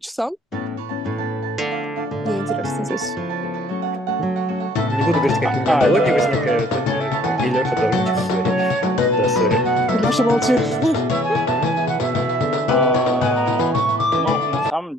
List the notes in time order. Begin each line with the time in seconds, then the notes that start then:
0.52 A2 E3 B3 C#4 B4 C#5 A5
0.66 muted cavaquinho stroke
0.77 B4 C#5 A5
0.89 E3 B3 C#4 B4 A5
1.04 A2 E3 B4 C#5 A5
1.18 E3 B3 C#4 B4 A5
1.42 B4 A5
1.57 D3 F3 A3 D4 A4 D5 F5
1.71 A4 D5 F5
1.83 muted cavaquinho stroke
1.96 F3 A3 D4 A4 D5 F5
2.11 A2 D3
2.24 F3 A3 D4 A4 D5 F5
2.37 D4 A4 D5 F5
2.48 A4 D5 F5
2.63 C#3 B3 E4 A4 B4 C#5 A5
2.77 muted cavaquinho stroke
2.88 A4 B4 C#5 A5
3.01 B3 E4 A4 B4 C#5 A5
3.16 C#3 F3 A4 B4 C#5 A5
3.29 B4 C#5 A5
3.43 B3 E4 A4
3.54 B4 C#5 A5
3.69 F#3 A3 C#4 F#4 A4 C#5 F#5
3.82 A4 C#5 F#5
3.95 muted cavaquinho stroke
4.07 A3 C#4 A4 C#5 F#5
4.23 C#3 F#3
4.36 A4 C#5 F#5
4.49 A3 C#4 F#4 A4 C#5 F#5
4.60 A4 C#5 F#5
4.74 A2 E3 B3 C#4 A4 B4 C#5 E5 A5, pandeiro
4.89 A5, muted cavaquinho stroke, pandeiro
5.00 E3 B3 C#4 B4 C#5 A5, pandeiro
5.11 E3 B4 A5 B5, pandeiro
5.27 A2 E3 C#5 A5, pandeiro
5.41 E3 B3 C#4 B4 F#5 A5, pandeiro
5.54 pandeiro
5.65 C#3 B4 E5 A5, pandeiro
5.81 D3 F3 A3 D4 A4 B4 D5 F5, pandeiro
5.94 A4 D5 E5 F5, pandeiro
6.06 F3 A3 D4 F5, muted cavaquinho stroke, pandeiro
6.18 D3 A4 D5 F5, pandeiro
6.33 A2 D3 F3 A3 D4, pandeiro
6.47 A4 D5 F5, pandeiro
6.59 D4 A4 D5 F5, pandeiro
6.71 C3 B3 E4 A4 D5 F5, pandeiro
6.86 C#3 A4 B4 C#5 A5, pandeiro
7.00 E5, muted cavaquinho stroke, pandeiro
7.12 B3 E4 A4 B4 C#5 A5, pandeiro
7.23 E3 B4 C#5 F#5 A5, pandeiro
7.38 C#3 A4 C#5 G#5, pandeiro
7.42 B4 A5
7.52 B3 E4 A4 B4 A5, pandeiro
7.56 C#5
7.64 F#5, pandeiro
7.77 E3 B4 C#5 A5, pandeiro
7.91 F#3 A3 C#4 F#4 A4 C#5 F#5, pandeiro
8.05 A4 C#5 E5 F#5, pandeiro
8.16 A3 C#4 A4 D5, muted cavaquinho stroke, pandeiro
8.30 F#3 A4 C#5 F#5, pandeiro
8.44 C#3 F#3 A3 C#4 A4 C#5, pandeiro
8.59 A4 C#5 F#5, pandeiro
8.70 F#4 A4 C#5 F#5, pandeiro
8.82 F#3 A3 D#4 A4 C#5 F#5, pandeiro
8.98 B2 D#4 A4 B4 D#5, pandeiro
9.11 A5, muted cavaquinho stroke, pandeiro
9.23 F#3 A3 D#4 A4 B4 D#5, pandeiro
9.35 F#3 A4 B4 D#5 B5, pandeiro
9.51 F#2 B2 D#4 A4 B4 D#5 A5, pandeiro
9.64 F#3 A3 D#4 A4 B4 D#5 F#5, pandeiro
9.76 pandeiro
9.88 F#3 A4 B4 D#5 E5, pandeiro
10.03 D3 E3 A3 D4 A4 D5 E5, pandeiro
10.17 A4 D5 E5, pandeiro
10.28 E3 A3 D4 F#5, muted cavaquinho stroke, pandeiro
10.41 D3 A4 D5 E5, pandeiro
10.55 A2 D3 E3 A3 D4, pandeiro
10.71 A4 D5 E5, pandeiro
10.82 D4 A4 D5 E5, pandeiro
10.94 B2 B3 E4 G#4 A4 D5 E5, pandeiro
11.09 E3 E4 G#4 B4 C#5 E5, pandeiro
11.23 G#5, muted cavaquinho stroke, pandeiro
11.34 B3 E4 G#4 B4 E5, pandeiro
11.47 B2 G#4 B4 E5 A5, pandeiro
11.62 B2 E3 E4 G#4 B4 E5 G#5, pandeiro
11.76 B3 E4 G#4 B4 E5, pandeiro
11.87 F#5, pandeiro
12.00 B2 G#4 B4 E5, pandeiro
12.15 B2 E3 E4 G#4 B4 E5, pandeiro
12.29 G#4 B4 E5, pandeiro
12.40 D3 B3 E4 G#4, muted cavaquinho stroke, pandeiro
12.52 G#4 B4 E5, pandeiro
12.68 B2 C#3 B3 E4 G#4 B4, pandeiro
12.81 G#4 B4 E5, pandeiro
12.93 B2 E4 G#4 B4 C#5 E5, pandeiro
13.05 E3 B3 E4 G#4 B4 E5, pandeiro
13.21 A2 E4 A4 B4 E5 G#5, pandeiro
13.34 A#5, muted cavaquinho stroke, pandeiro
13.45 E3 B3 E4 A4 B4 E5, pandeiro
13.58 E3 A4 B4 E5 B5, pandeiro
13.73 A2 E4 A4 B4 E5 C#6, pandeiro
13.88 E3 B3 E4 A4 B4 E5, pandeiro
13.98 D6, pandeiro
14.11 E3 A4 B4 E5, pandeiro
14.25 D3 F3 A3 E4 F4 A4 D5 E5 B5, pandeiro
14.41 A4 D5 E5, pandeiro
14.52 F3 A3 E4 A5, muted cavaquinho stroke, pandeiro
14.64 D3 A4 D5 E5, pandeiro